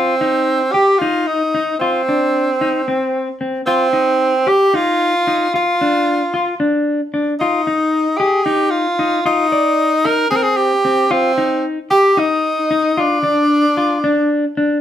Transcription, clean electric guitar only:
0.00 0.14 F4 medium
0.21 0.61 D#4 medium
0.74 0.94 G4 medium
1.02 1.41 D#4 medium
1.55 1.74 D#4 medium
1.81 2.01 F4 medium
2.09 2.48 D4 medium
2.61 2.81 D#4 medium
2.88 3.28 C4 medium
3.41 3.61 C4 medium
3.67 3.87 F4 medium
3.93 4.34 D#4 medium
4.47 4.67 G4 medium
4.74 5.14 D#4 medium
5.27 5.47 D#4 medium
5.54 5.74 F4 medium
5.81 6.21 D4 medium
6.34 6.54 F4 medium
6.60 7.00 D4 medium
7.14 7.34 D4 medium
7.41 7.61 F4 medium
7.67 8.07 D#4 medium
8.20 8.40 G4 medium
8.46 8.86 D#4 medium
8.99 9.19 D#4 medium
9.26 9.46 F4 medium
9.52 9.93 D5 medium
10.05 10.26 D#4 medium
10.32 10.72 C4 medium
10.85 11.05 C4 medium
11.11 11.31 F4 medium
11.38 11.78 D#4 medium
11.91 12.11 G4 medium
12.17 12.58 D#4 medium
12.71 12.91 D#4 medium
12.97 13.18 F4 medium
13.24 13.64 D4 medium
13.77 13.98 F4 medium
14.04 14.44 D4 medium
14.57 14.78 D4 medium

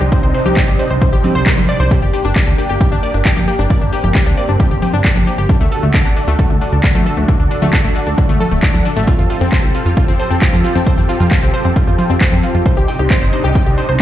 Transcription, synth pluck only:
0.01 0.05 G4 medium
0.12 0.16 C5 medium
0.23 0.30 C5 medium
0.34 0.41 C5 medium
0.46 0.50 G4 loud
0.57 0.63 G5 medium
0.68 0.72 G4 medium
0.79 0.83 C5 medium
0.90 0.97 C5 medium
1.02 1.08 C5 medium
1.13 1.17 G4 loud
1.24 1.28 C4 medium
1.35 1.39 C5 loud
1.46 1.49 A#4 medium
1.57 1.62 C6 medium
1.69 1.73 D5 loud
1.80 1.84 C5 loud
1.91 1.95 G4 medium
2.02 2.09 G4 medium
2.13 2.20 G4 medium
2.25 2.29 D4 loud
2.36 2.42 D5 medium
2.47 2.51 D4 medium
2.58 2.63 G4 medium
2.69 2.76 G4 medium
2.81 2.87 G4 medium
2.92 2.96 D4 loud
3.03 3.10 D5 medium
3.14 3.19 D4 medium
3.25 3.30 G4 medium
3.37 3.43 G4 medium
3.48 3.54 G4 medium
3.59 3.63 D4 loud
3.70 3.77 D5 medium
3.81 3.86 D4 medium
3.93 3.97 G4 medium
4.04 4.10 G4 medium
4.15 4.22 G4 medium
4.26 4.31 D4 loud
4.38 4.44 D5 medium
4.49 4.53 D4 medium
4.60 4.64 G4 medium
4.71 4.78 G4 medium
4.82 4.89 G4 medium
4.94 4.98 D4 loud
5.05 5.11 D5 medium
5.16 5.20 D4 medium
5.27 5.31 G4 medium
5.38 5.45 G4 medium
5.49 5.56 D4 medium
5.61 5.65 A3 loud
5.72 5.78 A4 medium
5.83 5.87 A3 medium
5.94 5.98 D4 medium
6.05 6.12 D4 medium
6.17 6.23 D4 medium
6.28 6.32 A3 loud
6.39 6.45 A4 medium
6.50 6.54 A3 medium
6.61 6.66 D4 medium
6.73 6.79 D4 medium
6.84 6.90 D4 medium
6.95 6.99 A3 loud
7.06 7.13 A4 medium
7.17 7.22 A3 medium
7.28 7.33 D4 medium
7.40 7.46 D4 medium
7.51 7.57 D4 medium
7.62 7.66 A3 loud
7.73 7.80 A4 medium
7.84 7.89 A3 medium
7.96 8.00 D4 medium
8.07 8.13 D4 medium
8.18 8.24 D4 medium
8.29 8.33 A3 loud
8.40 8.47 A4 medium
8.52 8.56 A3 medium
8.63 8.67 D4 medium
8.74 8.80 D4 medium
8.85 8.92 D4 medium
8.96 9.01 A3 loud
9.08 9.12 F4 medium
9.19 9.25 F4 medium
9.30 9.36 F4 medium
9.41 9.45 C4 loud
9.52 9.59 C5 medium
9.64 9.68 C4 medium
9.75 9.79 F4 medium
9.86 9.92 F4 medium
9.97 10.04 F4 medium
10.08 10.13 C4 loud
10.19 10.26 C5 medium
10.31 10.35 C4 medium
10.42 10.46 F4 medium
10.53 10.60 F4 medium
10.64 10.71 F4 medium
10.75 10.80 C4 loud
10.87 10.93 C5 medium
10.98 11.02 C4 medium
11.09 11.13 F4 medium
11.20 11.27 F4 medium
11.31 11.38 F4 medium
11.43 11.47 C4 loud
11.54 11.60 C5 medium
11.65 11.69 C4 medium
11.76 11.81 F4 medium
11.87 11.94 F4 medium
11.99 12.05 F4 medium
12.10 12.14 C4 loud
12.21 12.28 C5 medium
12.32 12.37 C4 medium
12.43 12.48 F4 medium
12.55 12.61 F4 medium
12.66 12.72 C5 medium
12.77 12.81 G4 loud
12.88 12.95 G5 medium
12.99 13.04 G4 medium
13.10 13.15 C5 medium
13.22 13.28 C5 medium
13.33 13.39 C5 medium
13.44 13.48 G4 loud
13.55 13.62 G5 medium
13.66 13.71 G4 medium
13.78 13.82 C5 medium
13.89 13.95 C5 medium

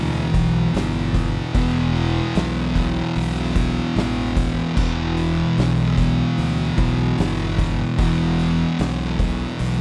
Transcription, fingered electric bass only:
0.00 0.26 D2 loud
0.34 0.66 B1 medium
0.74 1.38 G1 loud
1.55 2.19 E1 medium
2.35 2.99 B1 loud
3.16 3.80 B1 medium
3.96 4.60 A1 loud
4.77 5.41 E1 medium
5.57 6.22 B1 medium
6.38 6.70 D2 medium
6.78 7.10 B1 medium
7.18 7.83 G1 loud
7.99 8.63 E1 loud
8.79 9.43 B1 loud
9.60 9.81 B1 loud

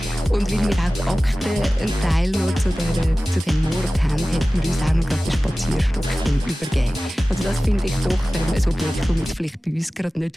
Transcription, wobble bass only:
0.03 0.48 D#1 loud
0.49 0.71 F1 loud
0.72 0.94 D#1 loud
0.95 1.30 F1 loud
1.32 1.40 F1 loud
1.41 1.53 F2 loud
1.56 1.76 F1 loud
1.79 1.86 D#1 loud
1.87 2.09 G#1 loud
2.34 2.69 F2 loud
2.71 3.01 D#1 loud
3.03 3.25 F1 medium
3.26 3.38 F2 loud
3.63 3.71 D#1 loud
3.72 4.17 D#1 loud
4.18 4.40 F1 loud
4.41 4.63 D#1 loud
4.64 4.99 F1 medium
5.02 5.09 F1 loud
5.11 5.22 F2 loud
5.25 5.46 F1 loud
5.48 5.55 D#1 loud
5.57 6.01 D#1 loud
6.03 6.25 F1 loud
6.26 6.38 F1 loud
6.40 6.48 F1 loud
6.72 6.94 F1 medium
6.95 7.07 F2 loud
7.33 7.40 D#1 medium
7.41 7.86 D#1 loud
7.87 8.09 F1 loud
8.11 8.32 D#1 loud
8.34 8.69 F1 loud
8.71 8.78 F1 loud
8.80 8.92 F2 loud
8.94 9.15 F1 loud
9.17 9.25 D#1 loud
9.26 9.32 F1 loud

